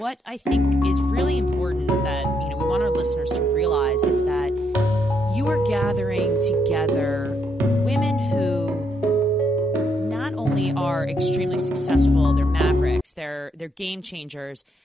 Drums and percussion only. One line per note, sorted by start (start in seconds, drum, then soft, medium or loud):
0.47 kendang high soft
0.64 kendang slap soft
0.82 kendang slap soft
1.00 kendang slap soft
1.18 kendang slap soft
1.18 kendang high medium
1.53 kendang slap soft
1.53 kendang low soft
1.72 kendang slap soft
1.89 kendang high soft
1.89 kendang low medium
2.25 kendang slap soft
2.25 kendang low medium
2.60 kendang slap soft
2.60 kendang low soft
2.95 kendang slap soft
2.95 kendang high soft
3.31 kendang high soft
3.68 kendang slap soft
3.85 kendang slap soft
4.03 kendang slap soft
4.03 kendang high soft
4.39 kendang slap soft
4.57 kendang slap soft
4.75 kendang low medium
5.47 kendang slap soft
5.47 kendang low medium
5.82 kendang slap soft
5.82 kendang low medium
6.18 kendang high soft
6.36 kendang slap soft
6.53 kendang slap soft
6.71 kendang slap soft
6.89 kendang slap soft
6.89 kendang high soft
7.25 kendang slap soft
7.25 kendang low soft
7.43 kendang slap soft
7.60 kendang high medium
7.60 kendang low medium
7.97 kendang slap soft
7.97 kendang low soft
8.32 kendang slap soft
8.32 kendang low soft
8.68 kendang slap soft
8.68 kendang high soft
9.04 kendang high soft
9.22 kendang slap soft
9.58 kendang slap soft
9.75 kendang slap soft
9.75 kendang high soft
10.11 kendang slap soft
10.29 kendang slap soft
10.47 kendang low medium
10.65 kendang slap soft
10.82 kendang slap soft
11.01 kendang low soft
11.18 kendang low soft
11.36 kendang low medium
11.53 kendang high soft
11.71 kendang high soft
11.90 kendang high medium
12.07 kendang slap soft
12.24 kendang slap soft
12.43 kendang slap soft
12.60 kendang slap soft
12.60 kendang high medium
12.96 kendang slap soft
12.96 kendang low soft